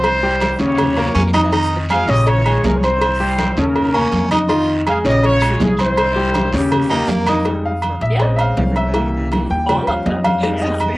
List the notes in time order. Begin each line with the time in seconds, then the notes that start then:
Already playing: C2 C4 E4 C5 C6
0.03 cowbell, high conga, low agogo, long guiro
0.23 G3 G4 G5, high conga
0.40 cowbell, high conga, low agogo, short guiro
0.59 D#2 C#3 C#4 G4 C#5, high conga, short guiro
0.64 C#5
0.77 cowbell, high conga, low conga, low agogo, long guiro
0.96 A#3 A#4 A#5, high conga, low conga, low agogo
1.15 F2 C#4, cowbell, high conga, short guiro
1.33 D#4 D#5 D#6, cowbell, high conga, low agogo, short guiro
1.52 D#3 D#4 D#5, cowbell, high conga, low agogo, long guiro
1.71 high conga
1.89 G#3 G#4 F5 G#5, cowbell, high conga, low agogo, short guiro
2.07 A#1 C#3 C#4 G4 C#5 D#5, cowbell, high conga, short guiro
2.27 F4 C#5, cowbell, high conga, low agogo, long guiro
2.46 G#3 G#4 G#5, high conga, low agogo
2.63 C2 C#4 A#4, cowbell, high conga, low timbale, short guiro
2.77 C#5
2.83 C4 E4 C5 C6, low agogo, short guiro
3.01 cowbell, high conga, low agogo, long guiro
3.20 G3 G4 G5, high conga
3.39 cowbell, high conga, low agogo, short guiro
3.57 D#2 C#3 C#4 A#4 C#5, high conga, short guiro
3.76 cowbell, high conga, low conga, low agogo, long guiro
3.94 A#3 C#4 A#4 A#5, high conga, low conga, low agogo
4.12 F2, cowbell, high conga, short guiro
4.31 D#4 D#5 D#6, cowbell, high conga, low agogo, short guiro
4.49 D#3 D#4 F4 D#5, cowbell, high conga, low agogo, long guiro
4.69 high conga
4.87 G#3 G#4 F5 G#5, cowbell, high conga, low agogo, short guiro
5.04 A#1 C#3 C#4 G4 C#5 D#5, cowbell, high conga, short guiro
5.23 F4 C#5, cowbell, high conga, low agogo, long guiro
5.42 G#3 G#4 G#5, high conga, low agogo
5.60 C2 C#4 G#4, cowbell, high conga, low timbale, short guiro
5.79 C4 E4 C5 C6, high conga, low agogo, short guiro
5.97 cowbell, high conga, low agogo, long guiro
6.16 G3 G4 G5, high conga
6.34 cowbell, high conga, low agogo, short guiro
6.53 D#2 C#3 A#3 C#4 G4 C#5, high conga, short guiro
6.72 cowbell, high conga, low conga, low agogo, long guiro
6.90 A#3 D#4 A#4 A#5, high conga, low conga, low agogo
7.08 F2 A#3, cowbell, high conga, low timbale, short guiro
7.27 D#4 D#5 D#6, cowbell, high conga, low agogo, short guiro
7.45 G3 G#3 D#4, cowbell, high conga, low agogo
7.66 F5, high conga
7.82 cowbell, high conga, low agogo
8.01 A#1 E5, cowbell, high conga
8.20 G#3 C4 C#4 D#5, cowbell, high conga, low agogo
8.36 E5, high conga, low agogo
8.41 F5
8.57 C2, cowbell, high conga, low timbale
8.76 E5, low agogo
8.94 E3 G3 A#3, cowbell, high conga, low agogo
9.15 high conga
9.32 cowbell, high conga, low agogo
9.50 D#2 G5, high conga
9.69 F3 G3 C#4, cowbell, high conga, low conga, low agogo
9.87 D#2 F5, high conga, low agogo
10.06 F2 D#5, cowbell, high conga, low timbale
10.24 F5, cowbell, high conga, low agogo
10.43 G3 G#3 D#4, cowbell, high conga, low agogo
10.62 D#5, high conga
10.80 cowbell, high conga, low agogo